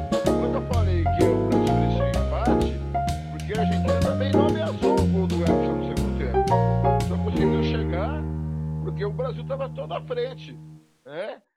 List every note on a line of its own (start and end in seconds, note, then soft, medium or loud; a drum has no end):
0.09 0.26 C#5 medium
0.09 muted upright bass stroke soft
0.09 snare medium
0.24 0.71 C#2 medium
0.24 0.54 F3 medium
0.24 0.54 A#3 medium
0.24 0.54 D#4 medium
0.24 0.54 G#4 medium
0.24 1.01 D#5 medium
0.24 hi-hat pedal medium
0.24 ride medium
0.71 1.17 F1 medium
0.71 ride medium
1.06 1.20 F5 medium
1.19 1.65 G#1 medium
1.19 1.48 F#3 medium
1.19 1.48 B3 medium
1.19 1.49 E4 medium
1.19 1.49 A4 medium
1.19 hi-hat pedal medium
1.19 ride medium
1.52 1.92 F3 medium
1.52 1.92 A#3 medium
1.52 1.92 D#4 medium
1.52 1.92 G#4 medium
1.52 ride soft
1.66 2.12 A#1 medium
1.66 1.98 F5 medium
1.66 ride medium
1.95 1.97 C5 medium
2.00 2.14 C#5 medium
2.13 2.59 C2 medium
2.13 2.89 D#5 medium
2.13 hi-hat pedal medium
2.13 ride medium
2.45 2.60 F3 medium
2.45 2.60 A#3 medium
2.45 2.60 D#4 medium
2.45 2.60 G#4 medium
2.45 ride soft
2.60 3.06 C#2 medium
2.60 ride medium
2.94 3.08 F5 medium
3.07 3.53 D#2 medium
3.07 hi-hat pedal soft
3.07 ride medium
3.39 ride medium
3.54 4.00 F2 medium
3.54 3.87 F5 medium
3.54 ride medium
3.71 snare soft
3.85 3.86 C5 medium
3.85 4.02 C#5 medium
3.85 snare soft
4.01 4.48 G2 medium
4.01 4.79 D#5 medium
4.01 hi-hat pedal soft
4.01 ride medium
4.33 4.48 F3 medium
4.33 4.48 A#3 medium
4.33 4.48 D#4 medium
4.33 4.48 G#4 medium
4.33 ride soft
4.49 4.79 G#2 medium
4.49 ride medium
4.65 snare soft
4.81 4.96 G3 medium
4.81 4.96 C4 medium
4.81 4.96 F4 medium
4.81 4.96 A#4 medium
4.81 4.92 F5 medium
4.81 muted upright bass stroke soft
4.81 snare soft
4.97 5.45 F2 medium
4.97 hi-hat pedal soft
4.97 ride medium
5.30 snare soft
5.30 ride soft
5.45 5.95 C#2 medium
5.45 6.24 F3 medium
5.45 6.24 A#3 medium
5.45 6.24 D#4 medium
5.45 6.25 G#4 medium
5.45 5.49 E5 medium
5.45 6.28 F5 medium
5.45 ride medium
5.50 6.28 F4 medium
5.50 6.28 A#4 medium
5.50 6.29 C#5 medium
5.96 6.46 C2 medium
5.96 hi-hat pedal medium
5.96 ride medium
6.34 6.49 G4 medium
6.34 6.49 G5 medium
6.47 6.98 A#1 medium
6.47 6.83 A#4 medium
6.47 6.83 A#5 medium
6.47 ride medium
6.51 6.83 C#5 medium
6.51 6.83 F5 medium
6.84 6.94 G#4 medium
6.84 6.95 C#5 medium
6.84 6.94 F5 medium
6.84 6.94 G#5 medium
7.00 7.35 F2 medium
7.00 hi-hat pedal medium
7.00 ride medium
7.32 10.73 D#2 medium
7.32 10.77 D#3 medium
7.36 10.74 D#2 medium
7.36 10.79 A#3 medium
7.36 kick medium
7.36 crash medium
7.41 10.82 G4 medium
7.41 10.85 A#4 medium